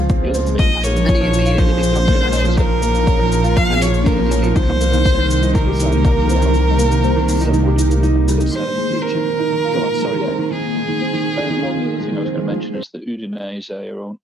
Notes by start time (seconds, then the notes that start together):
Already playing: C#2 F3 A#3 C4 C#4 D#4 F4 G#4
0.09 C4, kick, shaker
0.22 C4
0.34 C5, shaker
0.47 G#3, shaker
0.59 A#1 F3 D#5, kick, shaker
0.84 A#3 C#5, shaker
0.96 F3, shaker
1.08 C#4, kick, shaker
1.21 F3
1.33 shaker
1.46 F4, shaker
1.58 F3 C5, kick, shaker
1.71 G#4
1.83 F3, shaker
1.95 shaker
2.08 A#3, kick, shaker
2.20 F3
2.32 C#4, shaker
2.45 F3, shaker
2.57 F3 A#4, kick, shaker
2.82 A#3, shaker
2.94 F3, shaker
3.07 C#4, kick, shaker
3.19 F3
3.32 shaker
3.44 F4, shaker
3.56 F3 F5, kick, shaker
3.69 G#4
3.81 F3 C#5, shaker
3.94 shaker
4.06 A#3 A#4, kick, shaker
4.19 F3
4.31 C#4, shaker
4.43 F3, shaker
4.56 C2 D#3 C5, kick, shaker
4.70 G4
4.81 A#3, shaker
4.93 D#3, shaker
5.05 C4, kick, shaker
5.18 D#3
5.30 shaker
5.43 D#4, shaker
5.55 D#3 A#4, kick, shaker
5.67 G4
5.80 D#3, shaker
5.92 shaker
6.04 A#3, kick, shaker
6.17 D#3
6.29 C4, shaker
6.41 D#3, shaker
6.54 D#3, shaker
6.79 A#3, shaker
6.91 D#3, shaker
7.04 C4, shaker
7.16 D#3
7.29 shaker
7.41 D#4, shaker
7.53 D#3, shaker
7.66 G4
7.78 D#4, shaker
7.91 A#3, shaker
8.03 D#4, shaker
8.15 D#4
8.28 G3, shaker
8.40 D#4, shaker
8.52 D#3 C5
8.78 G#3
8.90 D#3
9.02 C4 A#4
9.15 D#3
9.39 D#4
9.44 G#4
9.52 D#3
9.65 F4
9.77 D#3
10.02 G#3
10.14 D#3
10.26 C4
10.39 D#3
10.51 D#3 G#4
10.76 G#3
10.88 D#3
11.01 C4
11.13 D#3
11.38 D#4
11.50 D#3
11.63 F4
11.75 D#3
12.00 G#3
12.12 D#3
12.24 C4
12.37 D#3
12.49 C#2 F3
12.74 C4